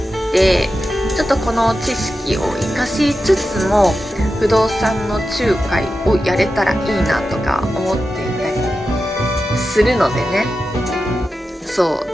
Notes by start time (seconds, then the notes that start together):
Already playing: reverse cymbal
0.10 A1 A2 E4 G4 C#5
0.42 D2 A3 F#4 A4 A5, concert bass drum, taiko, crash, sub drop
0.58 taiko low-mid
0.73 D2 A3 F#4, taiko low-mid
1.04 D2 A3 F#4
1.21 taiko low-mid
1.35 D2 A3 D4 F#4 F#5, taiko
1.67 D2 A3 F#4, taiko low-mid
1.83 taiko
1.97 D2 A3 F#4, taiko low-mid
2.29 D2 A3 D4 F#4 D5, taiko
2.46 taiko low-mid
2.61 D2 A3 F#4, taiko low-mid
2.92 D2 A3 F#4
3.08 taiko low-mid
3.23 D2 A3 F#4, taiko
3.55 D2 A3 F#4, taiko low-mid
3.71 taiko
3.86 D2 A3 F#4, taiko low-mid
4.17 C#2 A3 E4 A4 A5, taiko
4.35 taiko low-mid
4.49 C#2 A3 E4, taiko low-mid
4.80 C#2 A3 E4
4.97 taiko low-mid
5.11 C#2 A3 C#4 E4 E5, taiko
5.42 C#2 A3 E4, taiko low-mid
5.59 taiko
5.74 C#2 A3 E4, taiko low-mid
6.05 C#2 A3 C#4 E4 C#5, taiko
6.22 taiko low-mid
6.37 C#2 A3 E4, taiko low-mid
6.68 C#2 A3 E4
6.84 taiko low-mid
6.99 C#2 A3 E4, taiko
7.30 C#2 A3 E4, taiko low-mid
7.47 taiko
7.61 C#2 A3 C#4 E4 E5, taiko low-mid
7.92 B1 B2 B3 D4 F#4 F#5, taiko
8.10 taiko low-mid
8.24 B1 B2 B3 D4, taiko low-mid
8.56 B1 B2 B3 D4
8.72 taiko low-mid
8.87 B1 B2 B3 D4 B4 D5 D6, taiko
9.18 B1 B2 B3 D4, taiko low-mid
9.35 taiko
9.50 B1 B2 B3 D4, taiko low-mid
9.81 B1 B2 B3 D4 F#4 B4 B5, taiko
9.97 taiko low-mid
10.12 B1 B2 B3 D4, taiko low-mid
10.42 B1 B2 B3 D4
10.60 taiko low-mid
10.74 B1 B2 B3 D4 F#4 F#5, taiko
11.06 B1 B2 B3 D4, taiko low-mid
11.22 taiko